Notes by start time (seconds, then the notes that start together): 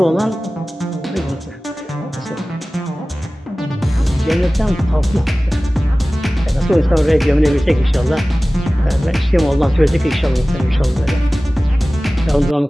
Already playing: D4 G4 C5 F5
0.07 D4
0.19 C3, shaker
0.32 A3, shaker
0.44 E3, shaker
0.56 E3
0.68 shaker
0.80 F3, shaker
0.92 D3, shaker
1.04 D4, snare
1.16 D2, snare, shaker
1.28 G3, shaker
1.41 shaker
1.65 D4, shaker
1.77 D4, shaker
1.89 D3, shaker
2.01 D4
2.13 C3, shaker
2.25 A3, shaker
2.37 E3, snare, shaker
2.49 E3
2.61 snare, shaker
2.74 F3, shaker
2.86 D3, shaker
2.98 D4
3.10 D2, shaker
3.22 G3, shaker
3.46 high tom
3.58 D4, mid tom
3.70 D4, mid tom
3.82 D3, kick, crash, shaker
3.95 D4
4.06 D2 C3, open hi-hat, mid tom, shaker
4.19 A3, shaker
4.31 E3, kick, clap, shaker
4.43 E3, snare
4.55 D1, open hi-hat, mid tom, shaker
4.67 F3, shaker
4.79 D3, kick, shaker
4.91 D4, mid tom
5.03 C2 D2, open hi-hat, mid tom, shaker
5.15 G3, kick, shaker
5.27 kick, clap, shaker
5.52 D2 D4, kick, snare, open hi-hat, shaker
5.64 D4, shaker
5.76 D3, kick, shaker
5.88 D4
6.00 D2 C3, open hi-hat, mid tom, shaker
6.12 A3, shaker
6.24 E3, kick, clap, shaker
6.37 E3, snare
6.48 D1, open hi-hat, mid tom, shaker
6.61 F3, shaker
6.73 D3, kick, shaker
6.85 D4, mid tom
6.97 C2 D2, open hi-hat, shaker
7.09 G3, kick, shaker
7.21 kick, clap, shaker
7.45 D2 D4, kick, snare, open hi-hat, shaker
7.57 D4, shaker
7.69 D3, kick, shaker
7.82 D4
7.94 D2 C3, open hi-hat, mid tom, shaker
8.06 A3, shaker
8.18 E3, kick, clap, shaker
8.30 E3, snare
8.42 D1, open hi-hat, mid tom, shaker
8.54 F3, shaker
8.66 D3, kick, shaker
8.78 D4, mid tom
8.90 C2 D2, open hi-hat, mid tom, shaker
9.03 G3, kick, shaker
9.15 kick, clap, shaker
9.39 D2 D4, kick, snare, open hi-hat, shaker
9.51 D4, shaker
9.63 D3, kick, shaker
9.75 D4
9.87 D2 C3, open hi-hat, mid tom, shaker
9.99 A3, shaker
10.11 E3, kick, clap, shaker
10.24 E3, snare
10.36 D1, open hi-hat, mid tom, shaker
10.48 F3, shaker
10.60 D3, kick, shaker
10.72 D4, mid tom
10.84 C2 D2, open hi-hat, shaker
10.96 D3, kick, shaker
11.08 D4, kick, clap, shaker
11.20 D4
11.32 D2 D4, kick, snare, open hi-hat, shaker
11.45 D4, shaker
11.57 D3, kick, shaker
11.69 D4
11.81 D2 C3, open hi-hat, mid tom, shaker
11.93 A3, shaker
12.05 E3, kick, clap, shaker
12.17 E3, snare
12.29 D1, open hi-hat, mid tom, shaker
12.41 F3, shaker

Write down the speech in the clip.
olan muhtemelen böyle. Nasip olan böyle. Yani cennetten tatlı muhtemelen. Yani nasıl o insan oraya gömülebilsek inşallah. Yani ben istiyorum Allah'ın söyleyecek inşallah muhtemelen inşallah böyle. Rabbim duamı